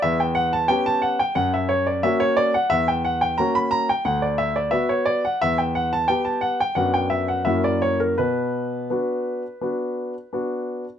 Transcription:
\new Staff \with { instrumentName = "Grand piano" } { \time 4/4 \key b \minor \tempo 4 = 88 << { e''16 g''16 fis''16 a''16 g''16 a''16 fis''16 g''16 fis''16 e''16 cis''16 d''16 e''16 cis''16 d''16 fis''16 | e''16 g''16 fis''16 g''16 ais''16 b''16 ais''16 g''16 fis''16 d''16 e''16 d''16 e''16 cis''16 d''16 fis''16 | e''16 g''16 fis''16 a''16 g''16 a''16 fis''16 g''16 fis''16 g''16 e''16 fis''16 e''16 d''16 cis''16 ais'16 | b'2. r4 | } \\ { e,4 <b cis' g'>4 fis,4 <ais cis' fis'>4 | e,4 <ais cis' fis'>4 d,4 <b fis'>4 | e,4 <b g'>4 <fis, b d' fis'>4 <fis, ais e' fis'>4 | b,4 <b d' fis'>4 <b d' fis'>4 <b d' fis'>4 | } >> }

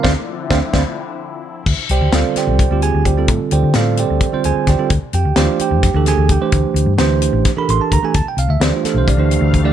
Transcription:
<<
  \new Staff \with { instrumentName = "Tine electric piano" } { \time 7/8 \key f \major \tempo 4 = 130 << { <a c' d' c'' d'' f''>8 r8 <a c' d' c'' d'' f''>8 <a c' d' c'' d'' f''>8 r4. | r8 <g' c'' d'' g''>8 <c'' d'' f''>8 <g' c'' d'' g''>4 <gis' gis''>8 <g' c'' d'' g''>8 | r8 <g' c'' d'' g''>8 <f' c'' d'' f''>8 <g' c'' d'' g''>4 <gis' gis''>8 <g' c'' d'' g''>8 | r8 <g' g''>8 <f' d'' f''>8 <g' g''>4 <gis' gis''>8 <g' g''>8 |
r2 r16 b''16 c'''16 a''16 bes''16 gis''16 | a''16 g''16 f''16 e''16 d''16 f'16 a'16 c''16 d''4 r8 | } \\ { r2. r8 | r4 <d g c' f' a'>4 r16 <d g c' f' g'>4 <d g c' f' a'>16~ | <d g c' f' a'>8. r16 <d g c' a'>4 r16 <d g c' f' c''>4 <d g c' f' a'>16 | r4 <e a d' g' c''>4 r16 <e a d' g' a'>4 <e a d' g' c''>16~ |
<e a d' g' c''>8. r16 <e a d' g' c''>4 r16 <e d' g' a' bes'>4 <e a d' g' a'>16 | r4 <e a d' g' c''>4 r16 <e a d' g' c''>4 <e a d' g' d''>16 | } >> }
  \new Staff \with { instrumentName = "Analog synth pad" } { \clef bass \time 7/8 \key f \major <d f c' e'>2.~ <d f c' e'>8 | r2. r8 | r2. r8 | r2. r8 |
r2. r8 | <d g a f''>2.~ <d g a f''>8 | }
  \new Staff \with { instrumentName = "Fingered electric bass" } { \clef bass \time 7/8 \key f \major d,16 r8. d,16 r16 d,16 r4. r16 | d,16 r16 c,16 d,16 d,16 r8 c,8 d,8 d,8. | a,16 r16 d,16 d16 a,8. d,16 r8 d,16 r16 d,16 r16 | d,16 r16 f,16 d,16 d,16 r8 f,8 d,8 d,8 r16 |
d,16 r16 d,16 g,16 d,8. a,,16 r8 a,,16 r16 d,16 r16 | d,16 r16 c,16 d,16 d,16 r8 c,8 d,8 d,8. | }
  \new DrumStaff \with { instrumentName = "Drums" } \drummode { \time 7/8 <bd sn>4 <bd sn>8 <bd sn>8 r4. | <cymc bd>8 hh8 <hh sn>8 <hh sn>8 <hh bd>8 hh8 <hh bd>8 | <hh bd>8 hh8 <hh sn>8 hh8 <hh bd>8 hh8 <hh bd sn>8 | <hh bd>8 hh8 <hh sn>8 hh8 <hh bd sn>8 <hh sn>8 <hh bd>8 |
<hh bd>8 hh8 <hh sn>8 hh8 <hh bd sn>8 hh8 <hh bd>8 | <hh bd>8 hh8 <hh sn>8 <hh sn>8 <hh bd>8 hh8 <hh bd>8 | }
>>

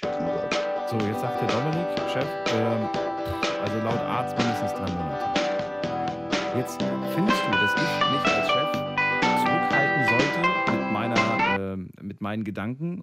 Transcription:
<<
  \new Staff \with { instrumentName = "Clean electric guitar" } { \time 4/4 \key g \major \tempo 4 = 124 r1 | r1 | r1 | r2. c''8 b'8~ |
b'8 d''8 e''8 d''4 b'8 a'8 g'8 | g'8. b'8. c''4. c''8 b'8 | }
  \new Staff \with { instrumentName = "Steel-string acoustic guitar" } { \time 4/4 \key g \major <g, d g b d' g'>8 <g b d' g'>8 <g, d g b d' g'>8 <g b d' g'>16 <g b d' g'>8 <g b d' g'>16 <g b d' g'>16 <g b d' g'>16 <g, d g b d' g'>8 <g b d' g'>8 | <e, b, e g e' g'>8 <e g e' g'>8 <e, b, e g e' g'>8 <e g e' g'>16 <e g e' g'>16 <c e g e' g'>16 <g e' g'>16 <e g e' g'>16 <g e' g'>16 <c e g e' g'>8 <e g e' g'>8 | <g, d g b d' g'>8 <g b d' g'>8 <g, d g b d' g'>8 <g b d' g'>16 <g b d' g'>8 <g b d' g'>16 <g b d' g'>16 <g b d' g'>16 <g, d g b d' g'>8 <g b d' g'>8 | <e, b, e g b e'>8 <e g b e'>8 <e, b, e g b e'>8 <e g b e'>16 <e g b e'>16 <c e g c' e'>16 <g c' e'>16 <e g c' e'>16 <g c' e'>16 <c e g c' e'>8 <e g c'>8 |
<g, d g b d' g'>8 <g b d' g'>16 <g b d' g'>16 <g, d g b d' g'>8 <g b d' g'>16 <g b d' g'>8 <g b d' g'>8 <g b d' g'>16 <g, d g b d' g'>16 <g b d' g'>16 <g b d' g'>16 <g b d' g'>16 | <e, b, e g e' g'>8 <e g e' g'>16 <e g e' g'>16 <e, b, e g e' g'>8 <e g e' g'>16 <e g e' g'>16 <c e g e' g'>16 <g e' g'>8 <g e' g'>16 <c e g e' g'>16 <g e' g'>16 <e g e' g'>16 <g e' g'>16 | }
  \new Staff \with { instrumentName = "Fingered electric bass" } { \clef bass \time 4/4 \key g \major r1 | r1 | g,,1 | e,,2 c,2 |
g,,2 g,,4 b,,4 | e,,2 c,4 c,4 | }
  \new DrumStaff \with { instrumentName = "Drums" } \drummode { \time 4/4 <hh bd>4 <hh ss>4 <hh bd>4 <hh ss>8 bd8 | <hh bd>8 bd8 <hh ss>4 <hh bd>4 <hh ss>8 bd8 | <hh bd>4 <hh sn>4 <hh bd>4 <hh sn>8 bd8 | <hh bd>8 bd8 <hh sn>4 <hh bd>4 <hh sn>8 bd8 |
<cymc bd>8 bd8 <hh sn>4 <hh bd>4 <hh sn>8 bd8 | <hh bd>4 <hh sn>4 <hh bd>4 <hh sn>8 bd8 | }
>>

